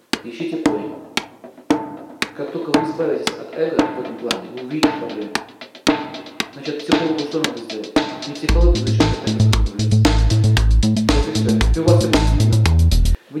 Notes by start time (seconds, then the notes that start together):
0.13 kick, closed hi-hat
0.26 closed hi-hat
0.40 closed hi-hat
0.52 closed hi-hat
0.66 kick, snare
0.79 closed hi-hat
0.92 closed hi-hat
1.04 closed hi-hat
1.17 kick, closed hi-hat
1.31 closed hi-hat
1.44 closed hi-hat
1.58 closed hi-hat
1.70 kick, snare
1.83 closed hi-hat
1.97 closed hi-hat
2.10 closed hi-hat
2.22 kick, closed hi-hat
2.37 closed hi-hat
2.48 closed hi-hat
2.62 closed hi-hat
2.74 kick, snare
2.88 closed hi-hat
3.00 closed hi-hat
3.14 closed hi-hat
3.27 kick, closed hi-hat
3.40 closed hi-hat
3.53 closed hi-hat
3.67 closed hi-hat
3.79 kick, snare
3.93 closed hi-hat
4.05 closed hi-hat
4.18 closed hi-hat
4.31 kick, closed hi-hat
4.45 closed hi-hat
4.57 closed hi-hat
4.71 closed hi-hat
4.83 kick, snare
4.96 closed hi-hat
5.09 closed hi-hat
5.21 closed hi-hat
5.35 kick, closed hi-hat
5.49 closed hi-hat
5.61 closed hi-hat
5.75 closed hi-hat
5.87 kick, snare
6.00 closed hi-hat
6.14 closed hi-hat
6.26 closed hi-hat
6.40 kick, closed hi-hat
6.53 closed hi-hat
6.65 closed hi-hat
6.79 closed hi-hat
6.92 kick, snare, closed hi-hat
7.06 closed hi-hat
7.18 closed hi-hat
7.31 closed hi-hat
7.44 kick, closed hi-hat
7.57 closed hi-hat
7.70 closed hi-hat
7.84 closed hi-hat
7.96 kick, snare, closed hi-hat
8.09 closed hi-hat
8.22 closed hi-hat
8.35 closed hi-hat
8.48 A1, kick, closed hi-hat
8.61 closed hi-hat
8.75 A2, closed hi-hat
8.87 A2, closed hi-hat
9.00 A1, kick, snare, closed hi-hat
9.13 closed hi-hat
9.27 A2, closed hi-hat
9.40 A2, closed hi-hat
9.53 A1, kick, closed hi-hat
9.66 closed hi-hat
9.79 A2, closed hi-hat
9.91 A2, closed hi-hat
10.05 A1, kick, snare, closed hi-hat
10.18 closed hi-hat
10.30 A2, closed hi-hat
10.44 A2, closed hi-hat
10.57 A1, kick, closed hi-hat
10.71 closed hi-hat
10.83 A2, closed hi-hat
10.96 A2, closed hi-hat
11.09 A1, kick, snare, closed hi-hat
11.23 closed hi-hat
11.35 A2, closed hi-hat
11.48 A2, closed hi-hat
11.61 A1, kick, closed hi-hat
11.74 closed hi-hat
11.88 A2, closed hi-hat
12.01 A2, closed hi-hat
12.13 A1, kick, snare, closed hi-hat
12.27 closed hi-hat
12.40 A2, closed hi-hat
12.53 A2, closed hi-hat
12.66 E2, kick, closed hi-hat
12.79 closed hi-hat
12.91 E1, closed hi-hat
13.05 E1, closed hi-hat